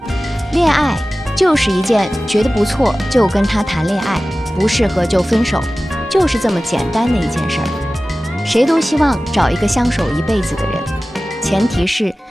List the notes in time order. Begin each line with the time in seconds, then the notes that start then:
0.05 G#1 D#3 G#3 A#3 C4 G5, kick, crash
0.10 D#4 G4 F5, shaker
0.24 open hi-hat, claves
0.37 kick, shaker
0.53 open hi-hat, shaker
0.67 D#5, snare, shaker
0.81 D#2, shaker
0.96 kick, snare, shaker
1.11 G#1, open hi-hat, claves, shaker
1.25 G#1 C#5, shaker
1.54 D#2 C5, kick, shaker
1.70 open hi-hat, shaker
1.84 G#4, snare, shaker
1.99 open hi-hat, claves, shaker
2.11 D#2 A#3 C4 D#4 G4, shaker
2.28 open hi-hat, shaker
2.38 G#1 A#3 C4 D#4 F5, kick
2.43 G4, shaker
2.57 open hi-hat
2.72 shaker
2.86 open hi-hat, claves, shaker
3.00 D#5, snare, shaker
3.15 D#2, shaker
3.29 C5, kick, shaker
3.44 G#1, open hi-hat, shaker
3.59 shaker
3.73 D#2, claves
3.88 shaker
4.01 A#3 C4 D#4 G4, open hi-hat, shaker
4.16 D#2 A#4, snare, shaker
4.31 kick, open hi-hat, shaker
4.45 D#2 C#4 F4, shaker
4.60 open hi-hat, claves, shaker
4.71 D#2 A#3 C#4 F4 F5, kick
4.76 G#4, shaker
4.90 open hi-hat
5.03 kick, shaker
5.19 open hi-hat, shaker
5.33 D#5, snare, shaker
5.47 C#2, claves, shaker
5.62 kick, snare, shaker
5.77 D#2, open hi-hat, shaker
5.91 D#2 C#5, shaker
6.20 C#2 C5, kick, shaker
6.35 open hi-hat, claves, shaker
6.48 A#4, snare, shaker
6.64 open hi-hat, shaker
6.76 A#1 A#3 C#4 F4 G#4, shaker
6.93 open hi-hat, shaker
7.04 D#2 A#3 C#4 F4 F5, kick, shaker
7.10 G#4
7.22 open hi-hat, claves
7.36 C#5, shaker
7.51 open hi-hat, shaker
7.66 snare, shaker
7.80 C#2, shaker
7.94 D#5, kick, shaker
8.09 D#2, open hi-hat, claves, shaker
8.24 F5, shaker
8.38 G#2, open hi-hat
8.54 shaker
8.65 A#3 C#4, open hi-hat
8.69 F4 G#4, shaker
8.77 C5
8.82 A#4, snare, shaker
8.97 kick, open hi-hat, claves, shaker
9.11 D#2, shaker
9.26 D#2, open hi-hat, shaker
9.37 G#1 A#3 C4 G4 F5, kick
9.41 D#4 G4, shaker
9.56 open hi-hat, claves
9.69 kick, low conga, shaker
9.85 open hi-hat, high conga, shaker
9.99 D#5, snare, shaker
10.14 D#2, shaker
10.28 kick, snare, low conga, shaker
10.41 G#1 C#5, open hi-hat, high conga, claves, shaker
10.57 G#1 C#5, shaker
10.74 high conga
10.86 D#2 C5, kick, shaker
11.02 open hi-hat, shaker
11.15 A#4, snare, shaker
11.31 open hi-hat, claves, shaker
11.42 D#2 A#3 C4 D#4 G4, shaker
11.60 open hi-hat, low conga, shaker
11.71 G#1 A#3 C4 F4 F5, kick, shaker
11.75 D#4 G4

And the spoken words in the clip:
恋爱就是一件觉得不错就跟他谈恋爱，不适合就分手，就是这么简单的一件事儿。谁都希望找一个相守一辈子的人，前提是